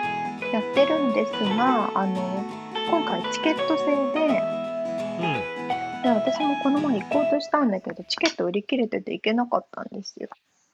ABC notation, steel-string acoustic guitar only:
X:1
M:4/4
L:1/8
Q:"Swing" 1/4=169
K:E
V:1 name="Steel-string acoustic guitar"
[E,,B,,E,G,B,E] [E,G,B,E] [E,G,B,E] [E,G,B,E] [E,,B,,E,G,B,E] [E,G,B,E] [E,G,B,E] [E,G,B,E] | [B,,D,A,B,F] [A,B,F] [D,A,B,F] [A,B,F] [B,,D,A,B,F] [A,B,F] [D,A,B,F] [A,B,F] | [B,,D,A,B,F] [A,B,F] [D,A,B,F] [A,B,F] [B,,D,A,B,F] [A,B,F] [D,A,B,F] [A,B,F] | [E,,B,,E,G,B,E] [E,G,B,E] [E,G,B,E] [E,G,B,E] [E,,B,,E,G,B,E] [E,G,B,E] [E,G,B,E] [E,G,B,E] |
[E,,B,,E,G,B,E] [E,G,B,E] [E,,B,,E,G,B,E] [E,G,B,E] [E,G,B,E] [E,G,B,E] [E,,B,,E,G,B,E] [E,G,B,E] | [E,,B,,E,G,B,E] z6 z |]